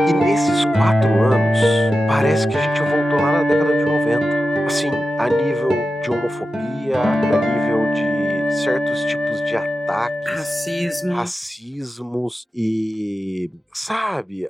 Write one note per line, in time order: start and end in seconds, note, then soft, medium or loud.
0.00 0.70 D3 medium
0.00 0.20 A#4 soft
0.00 0.21 G5 medium
0.20 0.63 A4 soft
0.20 0.75 F5 medium
0.48 0.74 F4 medium
0.73 2.48 A2 medium
0.73 1.03 E5 medium
1.01 1.48 G4 medium
1.01 1.33 C#5 medium
1.31 1.62 A4 medium
1.31 1.91 D5 medium
1.62 1.91 A#4 soft
1.90 2.40 A4 soft
1.90 2.51 C#5 medium
2.22 2.53 G4 soft
2.52 6.91 D3 medium
2.52 6.06 D5 medium
2.86 3.38 F4 soft
3.18 3.72 A4 soft
3.51 3.85 A#4 soft
3.86 4.41 A4 soft
4.21 4.78 F4 soft
4.56 4.92 G4 soft
4.92 5.53 A4 soft
5.30 5.69 A#4 soft
5.70 6.36 A4 soft
6.11 6.78 F4 soft
6.53 6.95 A3 soft
6.93 11.13 D3 medium
6.93 11.12 D5 soft
7.03 11.22 A3 soft
7.13 11.32 F4 soft
7.23 7.32 A4 soft
7.32 7.42 D5 soft
7.42 11.61 F5 soft